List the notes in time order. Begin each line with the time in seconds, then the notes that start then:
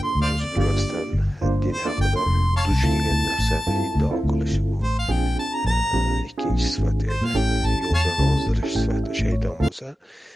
Already playing: A#3 D4 F4 A4
0.03 C6
0.15 D2
0.22 C5 D5 F5
0.41 D5
0.56 G1 A#3 D4 F4 G4 D5
1.13 G1
1.41 G1 A#3 D4 F4 C5
1.72 C5
1.85 A#3 D4 F4 A4 D5
1.98 G1 G5
2.16 C6
2.26 F1
2.57 C#5 F5 A5
2.70 C2
2.82 D2 C4 E4 F4 A4
3.11 D2
3.39 A1
3.67 G2 C4 E4 F4 A4
3.95 D2
4.11 C4 E4 F4 A4
4.24 D2
4.52 G1
4.80 A1 C5
4.99 F5
5.08 A#1 C4 D4 F4 G#4 G5
5.39 A5
5.54 A#5
5.65 A#1 A#5
5.93 A#1 C4 D4 F4 G4
6.38 C4 D4 F4 G#4
6.50 A#1
6.78 G#1
7.09 C5
7.22 A#2 F5
7.34 A1 C#4 E4 G4 A4 G5
7.63 A1 A5
7.81 A5
7.91 E2 C#5 F5 A5
8.18 C#2 C#4 E4 G4 A4
8.47 A1
8.63 C#4 E4 G4 A4
8.75 A1 G5
9.04 E5
9.19 A1
9.32 C#5
9.60 D2 C4 E4 F4 A4 F5